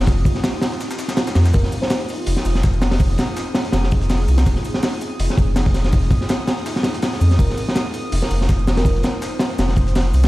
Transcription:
0.00 0.24 F1 medium
0.00 10.28 C4 medium
0.00 10.28 D#4 medium
0.00 10.28 F4 medium
0.00 1.52 G4 medium
0.00 1.53 D#6 medium
0.06 kick loud
0.06 snare loud
0.06 open hi-hat medium
0.06 shaker medium
0.17 snare soft
0.25 kick medium
0.25 open hi-hat medium
0.25 shaker medium
0.35 snare soft
0.44 snare loud
0.44 open hi-hat medium
0.44 shaker medium
0.62 snare medium
0.62 open hi-hat medium
0.62 shaker medium
0.72 snare soft
0.81 snare loud
0.81 open hi-hat medium
0.81 shaker medium
0.91 snare loud
0.91 shaker medium
0.98 snare loud
0.98 open hi-hat medium
0.98 shaker medium
1.08 snare soft
1.08 snare loud
1.08 shaker medium
1.17 snare loud
1.17 open hi-hat medium
1.17 shaker medium
1.27 snare soft
1.27 snare loud
1.27 shaker medium
1.35 1.52 F2 loud
1.35 snare loud
1.35 open hi-hat medium
1.35 shaker medium
1.45 snare loud
1.45 shaker medium
1.54 1.63 F1 loud
1.54 7.37 G#4 medium
1.54 1.76 A#4 medium
1.54 10.28 D#6 medium
1.54 kick loud
1.54 open hi-hat medium
1.54 shaker medium
1.63 snare soft
1.72 open hi-hat medium
1.72 shaker medium
1.82 2.19 C5 medium
1.82 snare medium
1.90 snare loud
1.90 open hi-hat medium
1.90 shaker medium
2.09 open hi-hat medium
2.09 shaker medium
2.26 2.36 F1 medium
2.26 open hi-hat medium
2.37 snare soft
2.37 closed hi-hat soft
2.45 3.17 F1 medium
2.45 open hi-hat medium
2.45 shaker medium
2.55 snare soft
2.63 kick medium
2.63 snare loud
2.63 open hi-hat medium
2.63 shaker medium
2.73 closed hi-hat soft
2.82 snare loud
2.82 open hi-hat medium
2.82 shaker medium
2.91 snare loud
2.91 closed hi-hat soft
2.91 open hi-hat medium
3.00 kick loud
3.00 open hi-hat medium
3.00 shaker medium
3.10 snare soft
3.18 snare loud
3.18 open hi-hat medium
3.18 shaker medium
3.37 snare loud
3.37 open hi-hat medium
3.37 shaker medium
3.54 snare loud
3.54 open hi-hat medium
3.54 shaker medium
3.65 snare soft
3.72 4.27 F1 loud
3.72 snare loud
3.72 open hi-hat medium
3.72 shaker medium
3.83 snare medium
3.92 kick loud
3.92 open hi-hat medium
3.92 shaker medium
4.02 snare medium
4.02 closed hi-hat soft
4.09 snare loud
4.09 open hi-hat medium
4.09 shaker medium
4.28 4.45 C2 loud
4.28 open hi-hat medium
4.28 shaker medium
4.38 snare loud
4.38 open hi-hat medium
4.38 shaker medium
4.46 4.55 F1 loud
4.46 kick loud
4.46 open hi-hat medium
4.46 shaker medium
4.56 snare soft
4.65 open hi-hat medium
4.65 shaker medium
4.74 snare medium
4.83 snare loud
4.83 open hi-hat loud
4.83 shaker medium
5.01 open hi-hat medium
5.01 shaker medium
5.19 5.29 F1 medium
5.19 open hi-hat medium
5.29 snare soft
5.29 closed hi-hat soft
5.37 6.10 F1 medium
5.37 kick loud
5.37 open hi-hat medium
5.37 shaker medium
5.56 snare loud
5.56 open hi-hat medium
5.56 shaker medium
5.66 kick medium
5.66 closed hi-hat soft
5.74 snare medium
5.74 open hi-hat medium
5.74 shaker medium
5.84 snare medium
5.84 closed hi-hat soft
5.93 kick loud
5.93 open hi-hat medium
5.93 shaker medium
6.03 snare soft
6.11 kick medium
6.11 open hi-hat medium
6.11 shaker medium
6.21 snare soft
6.29 snare loud
6.29 open hi-hat medium
6.29 shaker medium
6.47 snare loud
6.47 open hi-hat medium
6.47 shaker medium
6.58 snare soft
6.66 snare loud
6.66 open hi-hat medium
6.66 shaker medium
6.76 snare medium
6.83 snare loud
6.83 open hi-hat medium
6.83 shaker medium
6.94 snare medium
6.94 closed hi-hat soft
7.02 snare loud
7.02 open hi-hat medium
7.02 shaker medium
7.13 snare soft
7.21 7.38 F2 loud
7.21 open hi-hat medium
7.21 shaker medium
7.31 snare soft
7.31 closed hi-hat soft
7.39 7.48 F1 loud
7.39 7.62 A#4 medium
7.39 10.28 C5 medium
7.39 kick loud
7.39 open hi-hat medium
7.39 shaker medium
7.50 snare soft
7.57 open hi-hat medium
7.57 shaker medium
7.69 snare medium
7.76 snare loud
7.76 open hi-hat medium
7.76 shaker medium
7.94 open hi-hat medium
7.94 shaker medium
8.12 8.21 F1 medium
8.12 open hi-hat loud
8.12 open hi-hat medium
8.22 8.44 A#4 medium
8.22 snare soft
8.22 closed hi-hat soft
8.31 9.03 F1 medium
8.31 open hi-hat medium
8.31 shaker medium
8.41 snare soft
8.49 kick medium
8.49 snare loud
8.49 open hi-hat medium
8.49 shaker medium
8.59 closed hi-hat soft
8.67 snare loud
8.67 open hi-hat medium
8.67 shaker medium
8.77 9.28 A#4 medium
8.77 snare loud
8.77 closed hi-hat soft
8.77 open hi-hat medium
8.85 kick loud
8.85 open hi-hat medium
8.85 shaker medium
8.95 snare soft
9.03 snare loud
9.03 open hi-hat medium
9.03 shaker medium
9.22 snare loud
9.22 open hi-hat medium
9.22 shaker medium
9.39 snare loud
9.39 open hi-hat medium
9.39 shaker medium
9.50 snare soft
9.59 10.12 F1 loud
9.59 snare loud
9.59 open hi-hat medium
9.59 shaker medium
9.68 snare medium
9.76 kick medium
9.76 open hi-hat medium
9.76 shaker medium
9.87 snare medium
9.87 closed hi-hat soft
9.95 snare loud
9.95 open hi-hat medium
9.95 shaker medium
10.13 10.28 C2 medium
10.13 open hi-hat medium
10.13 shaker medium
10.24 snare loud
10.24 open hi-hat medium
10.24 shaker medium

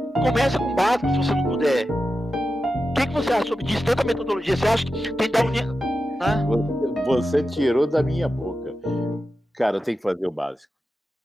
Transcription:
0.00 0.12 D#5 medium
0.15 0.54 B1 medium
0.15 0.54 D#3 medium
0.15 0.61 F5 loud
0.59 0.90 A3 soft
0.59 0.90 B3 soft
0.59 0.90 D#4 soft
0.59 0.90 F4 medium
0.59 0.99 G#5 loud
1.02 1.40 F#1 medium
1.02 1.40 F#2 medium
1.02 1.29 F#5 loud
1.31 1.44 F#5 medium
1.44 1.75 A3 medium
1.44 1.75 B3 soft
1.44 1.75 D#4 medium
1.44 1.76 F4 medium
1.44 1.90 A4 medium
1.89 2.26 A#1 medium
1.89 2.29 A#4 medium
2.33 2.63 A3 medium
2.33 2.63 A#3 soft
2.33 2.63 D4 medium
2.33 2.62 G5 loud
2.64 4.91 F5 medium
2.74 3.12 F1 medium
3.17 3.48 A3 medium
3.17 3.49 A#3 soft
3.17 3.49 D4 medium
3.61 3.99 F1 medium
4.04 4.35 A3 medium
4.04 4.35 A#3 soft
4.04 4.35 D4 medium
4.48 4.87 F1 medium
4.92 5.24 A3 medium
4.92 5.25 A#3 soft
4.92 5.25 D4 soft
4.92 5.32 A4 medium
5.33 5.38 A4 medium
5.33 5.82 A#4 medium
5.38 5.76 C2 medium
5.81 6.13 A#3 soft
5.81 6.13 C4 soft
5.81 6.13 D4 soft
5.81 6.13 D#4 soft
5.81 6.26 G5 loud
6.24 6.64 G1 medium
6.24 6.63 G2 medium
6.24 6.65 F5 medium
6.68 6.99 A#3 soft
6.68 6.98 C4 soft
6.68 6.99 D4 soft
6.68 6.99 D#4 medium
6.96 8.37 D#5 loud
7.11 7.48 F2 medium
7.56 7.86 A#3 soft
7.56 7.85 D#4 soft
7.56 7.86 F4 medium
7.97 8.35 C2 medium
8.41 8.72 A#3 soft
8.41 8.73 D#4 soft
8.41 8.73 F4 soft
8.84 9.11 A#2 medium
8.84 9.12 F3 medium
8.84 9.11 A3 medium
8.84 9.12 D4 medium
8.84 9.11 A#4 medium

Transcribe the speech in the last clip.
começa com básico se você não puder. O que, que você acha sobre isso? Tanta metodologia, você acha que tem da Né? Você, você tirou da minha boca. Cara, eu tenho que fazer o básico.